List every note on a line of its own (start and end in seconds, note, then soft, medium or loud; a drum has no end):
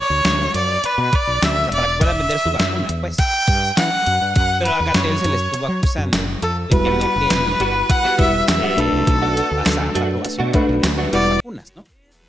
0.00 0.55 C#5 medium
0.10 0.21 D2 medium
0.25 0.47 D2 medium
0.25 snare loud
0.25 closed hi-hat medium
0.54 0.76 F#2 medium
0.54 0.87 D5 medium
0.54 closed hi-hat medium
0.84 1.17 B4 medium
0.84 muted fretless electric bass stroke soft
0.84 closed hi-hat medium
0.98 1.09 B2 medium
1.13 1.46 D5 medium
1.13 kick medium
1.13 closed hi-hat medium
1.27 1.38 B1 medium
1.42 1.64 D2 medium
1.42 1.73 E5 medium
1.42 snare loud
1.42 closed hi-hat medium
1.71 2.27 E1 medium
1.71 2.00 D5 medium
1.71 closed hi-hat medium
2.01 2.87 E5 medium
2.01 kick medium
2.01 closed hi-hat medium
2.31 closed hi-hat medium
2.45 2.56 E2 medium
2.60 2.82 F#2 medium
2.60 snare medium
2.60 closed hi-hat medium
2.89 3.11 E2 medium
2.89 closed hi-hat medium
3.18 3.74 G5 loud
3.18 kick medium
3.18 closed hi-hat medium
3.47 3.70 G2 medium
3.47 kick medium
3.47 closed hi-hat medium
3.77 3.88 E3 medium
3.77 4.33 F#5 medium
3.77 snare loud
3.77 closed hi-hat loud
4.06 4.18 F#2 medium
4.06 closed hi-hat medium
4.21 4.33 G2 medium
4.36 4.69 F#2 medium
4.36 4.64 F#5 medium
4.36 kick medium
4.36 closed hi-hat medium
4.65 4.96 B4 medium
4.65 closed hi-hat medium
4.80 4.91 E2 medium
4.94 5.17 F#2 medium
4.94 5.83 C#5 medium
4.94 snare medium
4.94 closed hi-hat medium
5.24 5.47 F#2 medium
5.24 closed hi-hat medium
5.54 muted fretless electric bass stroke soft
5.54 closed hi-hat medium
5.68 5.80 F#3 medium
5.83 kick medium
5.83 closed hi-hat medium
5.98 6.09 F#2 medium
6.13 6.35 F#1 medium
6.13 snare loud
6.13 closed hi-hat medium
6.42 6.64 F2 medium
6.42 6.56 A4 medium
6.42 closed hi-hat medium
6.71 7.05 E1 loud
6.71 7.74 G3 medium
6.71 7.74 E4 medium
6.71 7.74 F#4 medium
6.71 7.74 B4 medium
6.71 7.92 B4 medium
6.71 muted clean electric guitar stroke soft
6.71 kick medium
6.71 closed hi-hat medium
6.86 7.00 G3 medium
6.86 7.00 B3 medium
6.86 7.00 F#4 medium
7.01 7.12 G3 medium
7.01 7.12 B3 medium
7.01 7.12 F#4 medium
7.01 closed hi-hat medium
7.16 7.27 F#1 medium
7.16 muted clean electric guitar stroke soft
7.30 7.53 E1 medium
7.30 snare loud
7.30 clap medium
7.30 closed hi-hat loud
7.45 muted clean electric guitar stroke soft
7.60 7.82 G1 medium
7.60 7.74 G3 medium
7.60 7.74 B3 medium
7.60 7.74 F#4 medium
7.60 closed hi-hat medium
7.75 muted clean electric guitar stroke soft
7.90 8.19 F#5 medium
7.90 muted clean electric guitar stroke soft
7.90 kick medium
7.90 closed hi-hat medium
8.04 8.18 G3 medium
8.04 8.18 B3 medium
8.04 8.18 F#4 medium
8.18 8.41 E1 medium
8.18 8.77 G3 medium
8.18 8.29 G3 medium
8.18 8.30 B3 medium
8.18 8.78 E4 medium
8.18 8.76 F#4 medium
8.18 8.30 F#4 medium
8.18 8.77 B4 medium
8.18 8.47 E5 medium
8.18 kick medium
8.18 closed hi-hat medium
8.34 muted clean electric guitar stroke soft
8.48 8.60 E2 medium
8.48 8.81 E5 medium
8.48 muted clean electric guitar stroke soft
8.48 snare loud
8.48 clap medium
8.48 closed hi-hat medium
8.63 8.77 G3 medium
8.63 8.77 B3 medium
8.63 8.77 F#4 medium
8.77 8.89 B1 medium
8.77 9.79 A3 medium
8.77 9.80 D4 medium
8.77 9.80 F#4 medium
8.77 9.96 A4 medium
8.77 9.80 B4 medium
8.77 muted clean electric guitar stroke soft
8.77 closed hi-hat medium
8.92 9.04 C2 medium
8.92 muted clean electric guitar stroke soft
9.07 9.40 B1 medium
9.07 muted clean electric guitar stroke soft
9.07 kick medium
9.07 closed hi-hat medium
9.22 9.35 A3 medium
9.22 9.36 D4 medium
9.22 9.35 F#4 medium
9.36 9.47 A3 medium
9.36 9.47 D4 medium
9.36 9.48 F#4 medium
9.36 closed hi-hat medium
9.51 9.62 D2 medium
9.51 muted clean electric guitar stroke soft
9.66 9.88 D2 medium
9.66 snare loud
9.66 clap medium
9.66 closed hi-hat loud
9.80 muted clean electric guitar stroke soft
9.95 10.17 F#2 medium
9.95 10.09 A3 medium
9.95 10.09 D4 medium
9.95 10.08 F#4 medium
9.95 closed hi-hat medium
10.10 muted clean electric guitar stroke soft
10.24 muted clean electric guitar stroke soft
10.24 muted fretless electric bass stroke soft
10.24 closed hi-hat medium
10.39 10.51 B2 medium
10.39 10.52 A3 medium
10.39 10.53 D4 medium
10.39 10.53 F#4 medium
10.53 10.65 A3 medium
10.53 11.13 A3 medium
10.53 11.13 D4 medium
10.53 10.65 D4 medium
10.53 11.13 F#4 medium
10.53 10.65 F#4 medium
10.53 11.13 B4 medium
10.53 kick medium
10.53 closed hi-hat medium
10.69 10.80 B1 medium
10.69 muted clean electric guitar stroke soft
10.83 11.06 D2 medium
10.83 muted clean electric guitar stroke soft
10.83 snare loud
10.83 clap medium
10.83 closed hi-hat medium
10.98 11.09 A3 medium
10.98 11.09 D4 medium
10.98 11.09 F#4 medium
11.12 11.40 E1 medium
11.12 11.26 G3 medium
11.12 11.40 G3 medium
11.12 11.27 B3 medium
11.12 11.40 E4 medium
11.12 11.26 F#4 medium
11.12 11.40 F#4 medium
11.12 11.40 B4 medium
11.12 11.40 D5 medium
11.12 closed hi-hat medium
11.27 muted clean electric guitar stroke soft